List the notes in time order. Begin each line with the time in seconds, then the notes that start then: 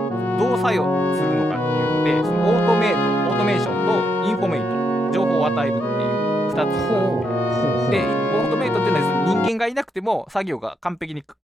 Already playing: G#4
0.10 A#2 F#3 F#4
0.47 A#2
0.82 C#3 C#5
1.18 D#3
1.53 B2 D#3 B4
1.89 D#3
2.23 F3 G#3 F4 G#4
2.95 C#3 G#3
3.30 B2 G#4
3.66 C#3 F#3 F#4 A#4
4.02 F#3
4.37 A#2 A#3 F#4 C#5
4.73 C#3
5.09 C#3 C#5
5.46 A#2
5.81 B2 G#3 B4 D#5
6.17 D#3
6.52 C#3 F3 G#4
6.88 B2
7.24 A#2 A#3 F#4 D#5
7.59 B2
7.93 C#3 G#3 F4 C#5
8.30 D#3
8.64 A#2 F#3 F#4 A#4
8.99 C#3
9.33 G#2 C#4 F5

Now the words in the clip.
どう作用するのかっていうので、その automate、オートメーションと informate、情報を与えるっていう二つで、 automate っていうのは人間がいなくても作業が完璧に